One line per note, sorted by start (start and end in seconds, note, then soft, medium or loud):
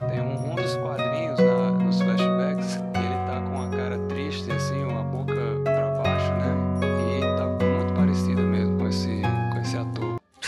0.00 2.99 B2 medium
0.00 0.15 A#3 medium
0.00 0.57 F#4 medium
0.00 0.97 D#5 loud
0.00 0.38 F#5 loud
0.17 0.97 A#3 medium
0.57 2.18 F#4 medium
0.57 1.27 C#5 medium
0.98 1.78 A#3 medium
0.98 2.18 D#5 medium
1.38 5.28 F#3 medium
1.38 2.98 B4 medium
1.80 2.57 A#3 medium
2.00 2.33 C#5 medium
2.19 6.10 F#4 medium
2.19 2.99 D#5 medium
2.58 3.31 A#3 soft
2.94 6.03 F#2 medium
2.94 6.85 F#5 loud
3.32 4.88 A#3 medium
3.72 5.27 G#4 medium
4.10 5.65 C#4 medium
4.49 6.07 C#3 medium
4.49 6.07 C#5 medium
4.89 8.79 A#3 medium
5.28 6.81 G#4 medium
5.66 6.07 C#4 medium
5.66 6.30 E5 medium
6.04 7.59 F#2 medium
6.04 7.20 D#5 medium
6.44 7.20 B3 soft
6.82 8.36 G#4 medium
6.82 7.48 C#5 medium
7.21 8.78 B3 soft
7.21 9.28 D#5 medium
7.60 9.28 F#2 medium
7.60 9.28 B4 medium
7.98 9.28 F#3 medium
8.37 10.18 G#4 medium
8.79 9.27 B3 soft
9.23 10.18 A#2 medium
9.23 10.18 G#5 medium
9.64 10.18 C4 soft
10.01 10.18 F4 medium